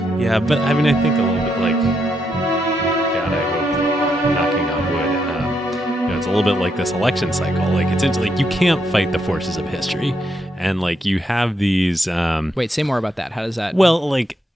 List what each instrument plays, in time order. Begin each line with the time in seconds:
Already playing: double bass section F#2
0.03 viola section F#3
0.46 double bass section F#1, cello section F#2, viola section A#3, violin section F#4 C#5 E5
0.90 double bass section F#1, cello section F#2, violin section F#4 C#5 E5
1.36 double bass section F#1, cello section F#2, violin section F#4 C#5 E5
1.83 double bass section F#1, cello section F#2, violin section F#4 C#5 E5
2.33 double bass section F#1, cello section F#2, viola section E4, violin section F#4 C#5 E5
2.79 double bass section F#1, cello section F#2, violin section F#4 C#5 E5
3.26 double bass section F#1, cello section F#2, viola section D4, violin section F#4 B4 D5
3.74 double bass section F#1, cello section F#2, violin section F#4 B4 D5
4.24 double bass section F#1, cello section F#2, violin section F#4 B4 D5
4.79 double bass section F#1, cello section F#2, viola section C#4, violin section F#4 B4 D5
5.40 double bass section F#1, cello section F#2, viola section B3, violin section F#4 B4 D5
6.08 double bass section F#1, cello section F#2, violin section F#4 B4 D5
6.78 double bass section F#1, cello section F#2, viola section F#3, violin section F#4 A4 C#5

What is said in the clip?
Yeah, but I mean, I think a little bit like God. I hope, uh, knocking on wood. Um, you know, it's a little bit like this election cycle. Like it's like you can't fight the forces of history, and like you have these. Um, wait say more about that how does that well, like